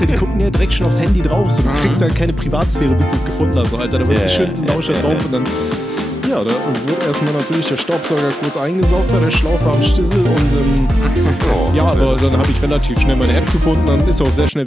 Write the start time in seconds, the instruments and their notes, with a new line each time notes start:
Already playing: ambient pad A2 C3 F3 C4 F4, analog polysynth A3 C4 F4 A4
0.03 sub bass F2, finger snap, kick
0.29 sub bass A1
0.55 sub bass A#1, ambient pad D3 F3 A#3 F4 A4, analog polysynth A#3 D4 F4 A4, kick, snare, crash
0.81 sub bass A#2, analog polysynth A#3 D4 F4 C5
1.07 sub bass A#1, kick, snare
1.19 analog polysynth A#3 D4 F4 A4
1.33 sub bass A#2
1.46 sub bass A#2
1.58 sub bass A#1, kick, snare
1.84 sub bass A#2
1.97 sub bass A#2
2.10 sub bass A#2, kick, snare
2.36 sub bass D#1
2.62 sub bass F1, ambient pad D#3 F3 A3 C4 F4, kick, snare, closed hi-hat, shaker
2.75 analog polysynth C4 D#4 F4 A4, shaker
2.88 sub bass F2, closed hi-hat, shaker
3.00 analog polysynth C4 D#4 F4 A4, shaker
3.14 sub bass F1, kick, snare, closed hi-hat, shaker
3.27 shaker
3.40 sub bass F2, closed hi-hat, shaker
3.52 sub bass F2, shaker
3.65 sub bass F1, kick, snare, closed hi-hat, shaker
3.78 analog polysynth C4 D#4 F4 C5, shaker
3.91 sub bass F2, closed hi-hat, shaker
4.04 sub bass F2, shaker
4.17 sub bass F2, kick, snare, closed hi-hat, shaker
4.30 shaker
4.43 sub bass F1, closed hi-hat, shaker
4.56 shaker
4.68 sub bass D#1, ambient pad G3 A#3 G4, analog polysynth C4 D#4 G4 A#4, kick, snare, closed hi-hat, shaker
4.82 shaker
4.94 sub bass D#2, analog polysynth C4 D#4 G4 A#4, snare, open hi-hat, shaker
5.08 shaker
5.21 sub bass D#1, kick, snare, closed hi-hat, shaker
5.33 analog polysynth C4 D#4 G4 A4, shaker
5.46 sub bass D#2, snare, open hi-hat, shaker
5.59 sub bass D#2, shaker
5.72 sub bass D#1, kick, snare, closed hi-hat, shaker
5.85 shaker
5.98 sub bass D#2, snare, open hi-hat, shaker
6.11 sub bass D#2, shaker
6.24 sub bass D#2, kick, snare, closed hi-hat, shaker
6.37 shaker
6.50 sub bass F1, ambient pad F3 A3 F4, analog polysynth C4 D#4 F4 A4, snare, open hi-hat, shaker
6.63 shaker
6.76 kick, snare, closed hi-hat, shaker
6.89 analog polysynth C4 D#4 F4 C5, snare, shaker
7.02 sub bass F2, snare, open hi-hat, shaker
7.14 analog polysynth C4 D#4 F4 C5, snare, shaker
7.27 sub bass F1, kick, snare, closed hi-hat, shaker
7.40 snare, shaker
7.53 sub bass F2, snare, open hi-hat, shaker
7.66 sub bass F2, snare, shaker
7.79 sub bass F1, kick, snare, closed hi-hat, shaker
7.92 analog polysynth C4 D#4 F4 C5, snare, shaker
8.05 sub bass F2, snare, open hi-hat, shaker
8.18 sub bass F2, snare, shaker
8.31 sub bass F2, snare, closed hi-hat, shaker
8.44 snare, shaker
8.57 sub bass A1, open hi-hat, shaker
8.70 shaker
8.83 sub bass A#1, analog polysynth F3 A3 A#3 D4 F4, supersaw synth C4 C5, ambient pad D4 F5 A5 A#5, kick, crash, shaker
8.96 closed hi-hat, shaker
9.09 sub bass A#2, supersaw synth A#3 A#4, open hi-hat, shaker
9.22 closed hi-hat, shaker
9.34 sub bass A#1, kick, snare, clap, shaker
9.48 supersaw synth D4 D5, closed hi-hat, shaker
9.60 sub bass A#2, analog polysynth F3 A3 A#3 D4 G4, open hi-hat, shaker
9.73 sub bass A#2, supersaw synth D4 D5, closed hi-hat, shaker
9.86 sub bass A#1, supersaw synth D4 D5, kick, shaker
9.99 closed hi-hat, shaker
10.12 sub bass A#2, clap, open hi-hat, shaker
10.25 sub bass A#2, analog polysynth F3 A#3 D4 G4, supersaw synth A#3 A#4, closed hi-hat, shaker
10.38 sub bass A#2, supersaw synth A#3 A#4, kick, snare, clap, shaker
10.51 closed hi-hat, shaker
10.64 sub bass D#1, open hi-hat, shaker
10.77 closed hi-hat, shaker
10.89 sub bass F1, analog polysynth F3 A3 C4 D#4 F4, supersaw synth A3 A4, ambient pad D#4 C5, kick, shaker
11.03 closed hi-hat, shaker
11.15 sub bass F2, supersaw synth F3 F4, open hi-hat, shaker
11.28 closed hi-hat, shaker
11.41 sub bass F1, kick, snare, clap, shaker
11.54 supersaw synth C4 C5, closed hi-hat, shaker
11.67 sub bass F2, analog polysynth F3 A3 C4 D#4 F4, open hi-hat, shaker
11.80 sub bass F2, supersaw synth C4 C5, closed hi-hat, shaker
11.93 sub bass F1, supersaw synth C4 C5, kick, shaker
12.06 closed hi-hat, shaker
12.19 sub bass F2, clap, open hi-hat, shaker
12.32 sub bass F2, analog polysynth F3 A3 C4 D#4 F4, supersaw synth A3 A4, closed hi-hat, shaker
12.45 sub bass F2, kick, snare, clap, shaker
12.58 closed hi-hat, shaker
12.71 sub bass F1, open hi-hat, shaker
12.84 closed hi-hat, shaker
12.96 sub bass D#1, analog polysynth D#3 G3 A#3 C4 D#4, supersaw synth C4 C5, ambient pad G5 A#5, kick, shaker
13.10 closed hi-hat, shaker
13.22 sub bass D#2, supersaw synth A#3 A#4, open hi-hat, shaker
13.35 closed hi-hat, shaker
13.48 sub bass D#1, kick, snare, clap, shaker
13.61 supersaw synth D#4 D#5, closed hi-hat, shaker
13.74 sub bass D#2, analog polysynth D#3 G3 A#3 C4 D#4, open hi-hat, shaker
13.87 sub bass D#2, supersaw synth D#4 D#5, closed hi-hat, shaker
14.00 sub bass D#1, supersaw synth D4 D5, kick, shaker
14.13 closed hi-hat, shaker
14.26 sub bass D#2, clap, open hi-hat, shaker
14.38 sub bass D#2, analog polysynth D#3 G3 A#3 C4 D#4, supersaw synth C4 C5, closed hi-hat, shaker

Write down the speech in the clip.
ja, die gucken ja direkt schon aufs Handy drauf. So, du kriegst ja keine Privatsphäre, bis du es gefunden hast. So, Alter, da wird Ja, schön ja, Lauscher ja, drauf ja. und dann, ja, da wurde erstmal natürlich der Staubsauger kurz eingesaugt, da der Schlauch war am Stissel und ähm, Oh, ja, aber ne? dann habe ich relativ schnell meine App gefunden, dann ist er auch sehr schnell